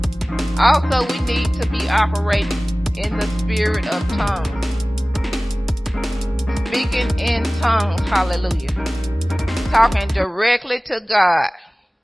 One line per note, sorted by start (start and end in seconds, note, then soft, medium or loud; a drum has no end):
0.00 0.67 G#1 medium
0.00 0.27 F3 medium
0.00 0.28 C#4 medium
0.00 0.28 D#4 medium
0.00 0.29 C5 medium
0.00 kick loud
0.00 closed hi-hat loud
0.13 closed hi-hat soft
0.21 kick medium
0.21 snare soft
0.21 closed hi-hat medium
0.29 0.80 F3 loud
0.29 0.81 C#4 medium
0.29 0.82 D#4 medium
0.29 0.82 C5 loud
0.39 snare loud
0.39 closed hi-hat loud
0.48 closed hi-hat soft
0.57 closed hi-hat medium
0.65 0.90 D#2 medium
0.74 closed hi-hat medium
0.83 1.07 F3 medium
0.83 1.08 C#4 medium
0.83 1.08 D#4 medium
0.83 1.08 C5 medium
0.92 kick medium
0.92 closed hi-hat medium
1.01 snare medium
1.09 1.24 F3 medium
1.09 1.25 C#4 medium
1.09 1.25 D#4 medium
1.09 1.26 C5 loud
1.09 snare loud
1.09 closed hi-hat medium
1.19 kick loud
1.26 1.43 C#2 medium
1.26 1.68 F3 medium
1.26 1.69 C#4 medium
1.26 1.70 D#4 medium
1.26 1.70 C5 medium
1.26 snare soft
1.26 closed hi-hat medium
1.36 snare soft
1.45 2.08 C#2 loud
1.45 kick loud
1.45 closed hi-hat loud
1.54 closed hi-hat soft
1.62 kick medium
1.62 snare soft
1.62 closed hi-hat medium
1.70 2.30 F3 medium
1.70 2.31 C#4 medium
1.70 2.31 D#4 medium
1.70 2.32 C5 medium
1.80 snare loud
1.80 closed hi-hat loud
1.89 closed hi-hat soft
1.98 closed hi-hat medium
2.07 2.32 D#2 medium
2.15 closed hi-hat loud
2.31 3.49 G#1 medium
2.31 3.10 F3 medium
2.31 3.10 C#4 medium
2.31 3.11 D#4 medium
2.31 3.11 C5 medium
2.31 kick loud
2.31 closed hi-hat medium
2.42 snare medium
2.51 snare loud
2.51 closed hi-hat loud
2.68 closed hi-hat medium
2.86 kick loud
2.86 closed hi-hat loud
2.95 closed hi-hat soft
3.04 kick medium
3.04 snare soft
3.04 closed hi-hat medium
3.11 3.63 F3 medium
3.11 3.63 C#4 medium
3.11 3.64 D#4 medium
3.11 3.64 C5 loud
3.21 snare loud
3.21 closed hi-hat loud
3.30 closed hi-hat soft
3.39 closed hi-hat medium
3.48 3.73 D#2 medium
3.57 closed hi-hat loud
3.65 3.90 F3 medium
3.65 3.90 C#4 medium
3.65 3.90 D#4 medium
3.65 3.90 C5 medium
3.65 closed hi-hat soft
3.74 kick medium
3.74 closed hi-hat medium
3.83 snare medium
3.91 4.07 F3 medium
3.91 4.07 C#4 medium
3.91 4.08 D#4 medium
3.91 4.08 C5 loud
3.91 snare loud
3.91 closed hi-hat loud
4.01 kick loud
4.08 4.18 D#2 medium
4.08 4.51 G#3 medium
4.08 4.51 C4 medium
4.08 4.52 C#4 medium
4.08 4.52 A#4 medium
4.08 snare soft
4.08 closed hi-hat medium
4.08 high tom medium
4.18 4.27 G#1 medium
4.18 snare soft
4.18 mid tom medium
4.27 4.90 A#1 loud
4.27 kick loud
4.27 closed hi-hat loud
4.36 closed hi-hat soft
4.45 kick medium
4.45 snare soft
4.45 closed hi-hat medium
4.52 5.12 G#3 medium
4.52 5.13 C4 medium
4.52 5.14 C#4 medium
4.52 5.14 A#4 medium
4.63 snare loud
4.63 closed hi-hat loud
4.71 closed hi-hat soft
4.80 closed hi-hat medium
4.89 5.14 C2 medium
4.98 closed hi-hat loud
5.14 6.32 F1 medium
5.14 5.92 G#3 medium
5.14 5.93 C4 medium
5.14 5.93 C#4 medium
5.14 5.94 A#4 medium
5.14 kick loud
5.14 closed hi-hat medium
5.24 snare medium
5.33 snare loud
5.33 closed hi-hat loud
5.51 closed hi-hat medium
5.68 kick loud
5.68 closed hi-hat loud
5.77 closed hi-hat soft
5.86 kick medium
5.86 snare soft
5.86 closed hi-hat medium
5.94 6.45 G#3 medium
5.94 6.46 C4 medium
5.94 6.46 C#4 medium
5.94 6.47 A#4 loud
6.04 snare loud
6.04 closed hi-hat loud
6.13 closed hi-hat soft
6.21 closed hi-hat medium
6.30 6.55 C2 medium
6.39 closed hi-hat medium
6.47 6.72 G#3 medium
6.47 6.72 C4 medium
6.47 6.72 C#4 medium
6.47 6.73 A#4 medium
6.57 kick medium
6.57 closed hi-hat medium
6.66 snare medium
6.74 6.90 G#3 loud
6.74 6.90 C4 medium
6.74 6.90 C#4 medium
6.74 6.90 A#4 loud
6.74 snare loud
6.74 closed hi-hat loud
6.83 kick loud
6.90 7.08 A#1 medium
6.90 7.33 G3 medium
6.90 7.34 C#4 medium
6.90 7.34 D#4 medium
6.90 7.35 A#4 medium
6.90 snare soft
6.90 closed hi-hat medium
7.01 snare soft
7.10 7.73 D#2 loud
7.10 kick loud
7.10 closed hi-hat medium
7.19 closed hi-hat soft
7.27 kick medium
7.27 snare soft
7.27 closed hi-hat medium
7.35 7.95 G3 medium
7.35 7.96 C#4 medium
7.35 7.96 D#4 medium
7.35 7.97 A#4 medium
7.45 snare loud
7.45 closed hi-hat medium
7.54 closed hi-hat soft
7.63 closed hi-hat medium
7.71 7.96 F2 medium
7.80 closed hi-hat medium
7.97 9.14 A#1 medium
7.97 8.75 G3 medium
7.97 8.75 C#4 medium
7.97 8.76 D#4 medium
7.97 8.76 A#4 medium
7.97 kick loud
7.97 closed hi-hat medium
8.07 snare medium
8.15 snare loud
8.15 closed hi-hat medium
8.33 closed hi-hat medium
8.51 kick loud
8.51 closed hi-hat medium
8.60 closed hi-hat soft
8.68 kick medium
8.68 snare soft
8.68 closed hi-hat medium
8.76 9.28 G3 medium
8.76 9.28 C#4 medium
8.76 9.29 D#4 medium
8.76 9.29 A#4 loud
8.86 snare loud
8.86 closed hi-hat loud
8.95 closed hi-hat soft
9.04 closed hi-hat medium
9.13 9.58 F2 medium
9.21 closed hi-hat medium
9.30 9.37 G3 medium
9.30 9.37 C#4 medium
9.30 9.38 D#4 medium
9.30 9.38 A#4 medium
9.30 closed hi-hat soft
9.38 9.45 G3 medium
9.38 9.46 C#4 medium
9.38 9.46 D#4 medium
9.38 9.46 A#4 loud
9.38 kick medium
9.38 closed hi-hat medium
9.47 9.63 G3 medium
9.47 9.63 C#4 medium
9.47 9.64 D#4 medium
9.47 9.64 C5 loud
9.47 snare soft
9.47 snare medium
9.57 9.91 D#1 medium
9.57 snare loud
9.57 closed hi-hat medium
9.65 9.91 G3 medium
9.65 9.91 C#4 medium
9.65 9.91 D#4 medium
9.65 9.91 C5 loud
9.65 kick loud
9.75 snare soft
9.75 closed hi-hat medium
9.83 snare soft
9.92 10.24 C#2 loud
9.92 kick loud
9.92 closed hi-hat medium
10.01 closed hi-hat soft
10.09 kick medium
10.09 snare soft
10.09 closed hi-hat medium
10.17 10.24 F3 medium
10.17 10.24 C#4 medium
10.17 10.24 D#4 medium
10.17 10.24 C5 medium